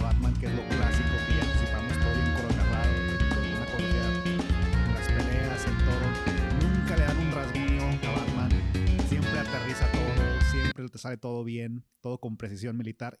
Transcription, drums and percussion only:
0.11 kick, ride
0.22 snare, hi-hat pedal
0.35 ride
0.46 hi-hat pedal, high tom
0.70 snare, hi-hat pedal
0.83 kick
0.94 kick, hi-hat pedal, crash, ride
1.07 ride
1.18 snare, hi-hat pedal
1.30 kick, ride
1.41 snare, hi-hat pedal, ride
1.54 kick, ride
1.66 hi-hat pedal
1.79 ride
1.89 hi-hat pedal, ride
2.02 kick, ride
2.13 hi-hat pedal
2.26 ride
2.37 snare, hi-hat pedal, ride
2.49 snare, ride
2.60 kick, hi-hat pedal
2.73 kick, ride
2.84 kick, hi-hat pedal, ride
2.97 ride
3.08 snare, hi-hat pedal
3.20 kick, ride
3.31 snare, hi-hat pedal, ride
3.44 ride
3.55 hi-hat pedal
3.67 snare, ride
3.79 hi-hat pedal, ride
3.91 kick, ride
4.02 snare, hi-hat pedal
4.15 ride
4.26 snare, hi-hat pedal, ride
4.39 snare, ride
4.50 kick, hi-hat pedal
4.62 kick, snare, ride
4.73 kick, hi-hat pedal, ride
4.86 ride
4.96 hi-hat pedal
5.09 kick, ride
5.19 snare, hi-hat pedal, ride
5.32 kick, ride
5.43 snare, hi-hat pedal
5.55 ride
5.67 hi-hat pedal, ride
5.79 kick, ride
5.90 snare, hi-hat pedal
6.03 ride
6.15 snare, hi-hat pedal, ride
6.27 snare, ride
6.38 kick, hi-hat pedal
6.50 kick, ride
6.61 kick, hi-hat pedal, ride
6.74 ride
6.85 snare, hi-hat pedal
6.97 kick, ride
7.08 snare, hi-hat pedal, ride
7.21 ride
7.31 hi-hat pedal
7.43 ride
7.55 hi-hat pedal, ride
7.68 kick, ride
7.79 hi-hat pedal
7.92 ride
8.03 snare, hi-hat pedal, ride
8.16 snare, ride
8.27 snare, hi-hat pedal
8.39 floor tom
8.51 kick, crash
8.74 hi-hat pedal, ride
8.87 kick, snare, ride
8.99 snare, ride
9.22 snare, hi-hat pedal, ride
9.35 snare, ride
9.45 ride
9.69 hi-hat pedal, ride
9.82 kick, snare
9.93 snare, ride
10.17 kick, hi-hat pedal, ride
10.41 kick, ride
10.65 hi-hat pedal, ride

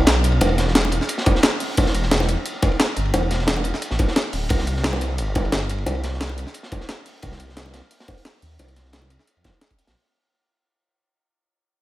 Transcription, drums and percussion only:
0.07 snare, closed hi-hat, ride
0.16 ride
0.24 closed hi-hat, ride
0.32 ride
0.41 closed hi-hat, ride, high bongo
0.49 ride
0.58 snare, closed hi-hat, ride
0.68 snare
0.75 snare, closed hi-hat, ride
0.84 ride, high bongo
0.92 closed hi-hat, ride
1.01 snare
1.09 closed hi-hat, ride
1.18 snare
1.26 kick, closed hi-hat, ride, high bongo
1.35 snare
1.43 snare, closed hi-hat, ride
1.60 closed hi-hat, open hi-hat
1.77 kick, closed hi-hat, ride, high bongo
1.86 snare
1.94 closed hi-hat, ride
2.03 snare
2.11 snare, closed hi-hat, ride
2.20 snare, high bongo
2.29 closed hi-hat, ride
2.45 closed hi-hat, ride
2.62 kick, closed hi-hat, ride, high bongo
2.72 ride
2.80 snare, closed hi-hat, ride
2.89 ride
2.96 closed hi-hat, ride
3.05 ride
3.14 closed hi-hat, ride, high bongo
3.23 ride
3.31 snare, closed hi-hat, ride
3.39 snare
3.47 snare, closed hi-hat, ride
3.57 ride, high bongo
3.64 closed hi-hat, ride
3.74 snare
3.82 closed hi-hat, ride
3.91 snare
3.99 kick, closed hi-hat, ride, high bongo
4.08 snare
4.16 snare, closed hi-hat, ride
4.33 closed hi-hat, open hi-hat
4.49 kick, closed hi-hat, ride, high bongo
4.59 snare
4.67 closed hi-hat, ride
4.77 snare
4.84 snare, closed hi-hat, ride
4.93 snare, high bongo
5.01 closed hi-hat, ride
5.18 closed hi-hat, ride
5.35 kick, closed hi-hat, ride, high bongo
5.45 ride
5.52 snare, closed hi-hat, ride
5.62 ride
5.69 closed hi-hat, ride
5.78 ride
5.86 closed hi-hat, ride, high bongo
5.95 ride
6.04 snare, closed hi-hat, ride
6.14 snare
6.21 snare, closed hi-hat, ride
6.29 ride, high bongo
6.38 closed hi-hat, ride
6.47 snare
6.54 closed hi-hat, ride
6.63 snare
6.72 kick, closed hi-hat, ride, high bongo
6.81 snare
6.89 snare, closed hi-hat, ride
7.06 closed hi-hat, open hi-hat
7.22 kick, closed hi-hat, ride, high bongo
7.32 snare
7.40 closed hi-hat, ride
7.49 snare
7.57 snare, closed hi-hat, ride
7.66 snare, high bongo
7.73 snare, closed hi-hat, ride
7.91 closed hi-hat, open hi-hat
8.00 snare, ride
8.08 kick, closed hi-hat, high bongo
8.18 open hi-hat
8.25 snare, closed hi-hat, ride
8.42 closed hi-hat, open hi-hat
8.52 ride
8.59 closed hi-hat, ride, high bongo
8.68 closed hi-hat, ride
8.76 snare, closed hi-hat, ride
8.85 snare
8.93 snare, closed hi-hat, ride
9.02 ride, high bongo
9.10 closed hi-hat, ride
9.19 snare
9.27 closed hi-hat, ride
9.37 ride
9.44 kick, snare, closed hi-hat, ride, high bongo
9.53 ride
9.61 snare, closed hi-hat
9.71 kick, closed hi-hat
9.78 closed hi-hat, open hi-hat
9.87 snare, closed hi-hat, ride

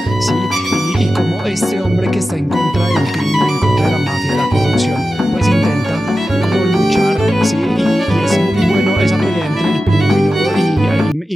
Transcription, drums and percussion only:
0.06 darbuka dum
0.28 darbuka tek
0.50 darbuka tek
0.62 darbuka tek
0.72 darbuka tek
0.84 darbuka tek
0.95 darbuka dum
1.07 darbuka tek
1.17 darbuka tek
1.29 darbuka tek
1.39 darbuka tek
1.63 darbuka tek
1.74 darbuka tek
1.85 darbuka dum
2.06 darbuka tek
2.29 darbuka tek
2.41 darbuka tek
2.51 darbuka tek
2.63 darbuka tek
2.74 darbuka dum
2.96 darbuka tek
3.18 darbuka tek
3.31 darbuka tek
3.41 darbuka tek
3.53 darbuka tek
3.62 darbuka dum
3.85 darbuka tek
4.07 darbuka tek
4.19 darbuka tek
4.29 darbuka tek
4.42 darbuka tek
4.52 darbuka dum
4.63 darbuka tek
4.73 darbuka tek
4.86 darbuka tek
4.96 darbuka tek
5.08 darbuka tek
5.19 darbuka tek
5.31 darbuka tek
5.41 darbuka dum
5.63 darbuka tek
5.86 darbuka tek
6.08 darbuka tek
6.29 darbuka dum
6.52 darbuka tek
6.74 darbuka tek
6.95 darbuka tek
7.18 darbuka dum
7.41 darbuka tek
7.63 darbuka tek
7.86 darbuka tek
8.08 darbuka dum
8.30 darbuka tek
8.52 darbuka dum
8.64 darbuka dum
8.74 darbuka tek
8.86 darbuka tek
8.96 darbuka dum
9.19 darbuka tek
9.41 darbuka tek
9.64 darbuka tek
9.87 darbuka dum
10.09 darbuka tek
10.31 darbuka tek
10.54 darbuka tek
10.77 darbuka dum
10.99 darbuka tek

